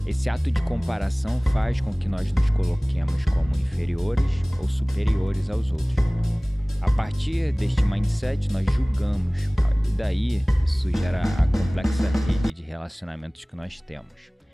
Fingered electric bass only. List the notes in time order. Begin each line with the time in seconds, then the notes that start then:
0.10 C2
0.37 D2
0.56 E2
1.01 C2
1.27 B1
1.46 C2
1.91 F1
2.17 G1
2.36 G#1
2.81 C2
3.27 C2
3.71 F1
3.98 G1
4.17 F1
4.62 C2
5.07 G1
5.52 C2
5.78 B1
5.98 A1
6.42 G1
6.87 G1
7.32 C2
7.58 B1
7.77 A1
8.22 G1
8.67 C2
9.13 F1
9.39 G1
9.58 G#1
10.03 C2
10.48 D2
10.74 C2
10.94 F1
11.20 G1
11.39 F1
11.84 C2
12.29 G1